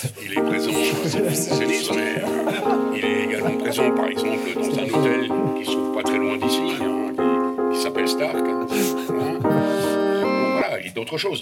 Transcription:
0.36 A#3 D#4 G4
0.74 A#3 D#4 G4
1.13 A#3 D#4 G4
1.51 A#3 D#4 G4
1.89 A#3 D#4 G4
2.26 A#3 D#4 G4
2.65 A#3 C4 G#4
3.03 A#3 C4 G#4
3.40 A#3 C4 G#4
3.77 A#3 C4 G#4
4.16 A#3 C4 G#4
4.55 A#3 C4 G#4
4.93 C4 D#4 G4
5.30 C4 D#4 G4
5.67 C4 D#4 G4
6.04 C4 D#4 G4
6.42 C4 D#4 G4
6.80 C4 D#4 G4
7.18 C4 F4 G#4
7.58 C4 F4 G#4
7.95 C4 F4 G#4
8.33 C4 F4 G#4
8.70 C4 F4 G#4
9.08 C4 F4 G#4
9.44 G3 A#3 D#4
9.49 G3
9.83 G3 A#3 D#4
10.21 G3 A#3 C4 D#4

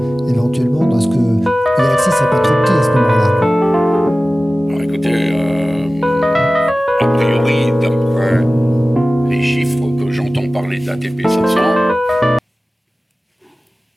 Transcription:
Already playing: C#3 B3 F4 G#4
0.80 F#3 A#3 E4
1.46 B4
1.66 D#5
1.79 D5
1.93 D5
1.99 C5
2.12 B4
2.32 A4
2.43 B2 A3 D#4 D5
2.64 C5
2.96 B4
3.09 B4
3.41 F3 A3 D4 A4
3.62 G4
3.74 F4
3.94 G#4
4.06 E3 G#3 C#4
5.04 E3 G#3 C#4
6.03 B4
6.23 D#5
6.35 E5
6.55 D#5
6.68 C#5
6.88 B4
7.01 B2 A#3 D#4 G#4
7.20 A#4
8.30 B2 A#3 D#4
8.95 C#3 B3 F4
11.24 F#3 A#3 E4 A4
11.44 C5
11.56 D5
11.76 C5
11.90 B4
12.09 D#5
12.22 B2 A3 D#4 D5

